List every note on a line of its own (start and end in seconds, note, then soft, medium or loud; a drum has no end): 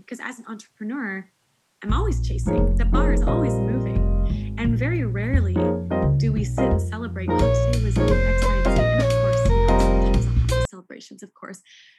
1.89 2.42 A#1 medium
2.46 2.57 G#1 medium
2.46 2.57 F3 soft
2.46 2.57 A#3 soft
2.46 2.58 D#4 soft
2.46 2.58 G#4 soft
2.46 2.58 C#5 medium
2.58 3.23 F1 medium
2.92 3.13 F3 soft
2.92 3.13 A#3 soft
2.92 3.13 D#4 soft
2.92 3.13 G#4 soft
2.92 3.13 C#5 soft
3.26 3.92 A#1 medium
3.26 4.23 G3 soft
3.26 4.23 C4 soft
3.26 4.23 F4 soft
3.26 4.23 A#4 soft
3.26 4.23 D#5 medium
3.96 4.28 F1 medium
4.30 4.62 G#1 medium
4.64 5.30 A#1 medium
5.33 5.99 F2 medium
5.56 5.67 F3 medium
5.56 5.67 A#3 soft
5.56 5.67 D#4 soft
5.56 5.67 G#4 soft
5.56 5.67 C#5 medium
5.90 6.01 G3 soft
5.90 6.01 C4 medium
5.90 6.02 F4 soft
5.90 6.01 A#4 soft
5.90 6.02 D#5 medium
6.02 6.34 C#2 medium
6.36 6.69 B1 medium
6.57 6.69 G3 medium
6.57 6.69 C4 soft
6.57 6.70 F4 soft
6.57 6.70 A#4 soft
6.57 6.70 D#5 medium
6.71 7.36 F2 medium
7.28 7.39 F3 soft
7.28 7.39 A#3 soft
7.28 7.39 D#4 soft
7.28 7.39 G#4 soft
7.28 7.39 A#4 medium
7.28 7.40 A#4 medium
7.39 8.05 A#1 medium
7.39 7.73 C#5 medium
7.39 ride soft
7.73 hi-hat pedal soft
7.73 ride medium
7.95 8.07 F3 medium
7.95 8.08 A#3 medium
7.95 8.07 D#4 medium
7.95 8.08 G#4 medium
7.95 8.08 C#5 medium
7.95 ride soft
7.99 8.13 C#5 medium
8.08 8.73 F1 medium
8.08 8.44 C5 medium
8.08 ride soft
8.42 8.68 C5 medium
8.42 cross-stick soft
8.42 hi-hat pedal soft
8.42 ride medium
8.64 8.76 G3 medium
8.64 8.76 C4 medium
8.64 8.76 F4 medium
8.64 8.76 A#4 soft
8.64 8.77 D#5 medium
8.64 8.80 F5 medium
8.64 ride soft
8.76 9.42 A#1 medium
8.76 9.04 D#5 medium
8.76 ride soft
8.99 9.47 C#5 medium
8.99 snare soft
9.10 hi-hat pedal soft
9.10 ride medium
9.33 ride soft
9.45 10.11 F1 medium
9.45 10.00 A#4 medium
9.45 ride soft
9.68 10.12 G3 medium
9.68 10.12 C4 medium
9.68 10.12 F4 medium
9.68 10.12 A#4 medium
9.68 10.12 D#5 medium
9.68 ride soft
9.80 cross-stick soft
9.80 hi-hat pedal soft
9.80 ride soft
10.14 10.65 A#1 medium
10.14 ride soft
10.37 kick medium
10.48 10.65 C5 medium
10.48 hi-hat pedal medium
10.48 ride medium